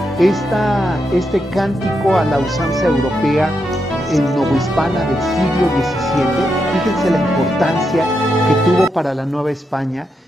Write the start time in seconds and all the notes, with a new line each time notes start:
Already playing: G1 G2 G3 B3 D4 B4 D5
0.04 D4
0.16 C2 C3 G3 C4 D4 E4 C5 E5
0.31 C3
0.55 C3
0.63 C3
0.71 G3 C4 E4 C5 E5
0.79 C3
0.87 C3
0.95 C3
1.03 C3
1.10 C3
1.18 C3
1.27 C3
1.34 C3
1.42 C3
1.50 C3
1.57 C3
1.65 C3
1.73 C3
1.80 G1 G2 G3 E4 G4 G5
2.06 A1 A2 A3 A4 A5
2.33 B1 B2 B3 D4 B4 B5
2.46 C3 C4 C5 C6
2.59 D2 D3 D4 D5 D6
2.84 B1 B2 B3 B4 B5
3.11 A1 A2 A3 A4 A5
3.36 G1 G2 G3 B3 G4 G5
3.63 F#1 F#2 F#3 F#4 F#5
3.89 E1 E2 E3 A3 E4 E5
4.15 D2 D3 D4 D5
4.40 E1 E2 E3 G3 E4 E5
4.53 F#2 F#3 F#4 F#5
4.65 G1 G2 G3 G4 G5
4.91 D2 F#3 A3 D4 D5 F#5
5.17 E4 E5
5.43 B3 F#4 F#5
5.56 G4 G5
5.69 B4 B5
5.93 E1 E2 G3 C#4 A4 C#5 G5 A5
6.21 G4 G5
6.46 F#1 F#2 A3 D4 F#4 D5 F#5 A5
6.72 E4 E5
6.98 A3 D4 D5
7.23 C#4 C#5
7.49 D4 D5
7.63 E4 E5
7.75 F#4 F#5
8.00 A1 A2 A3 C4 A4 E5 A5
8.27 B3
8.54 C4
8.80 A3 E5 E6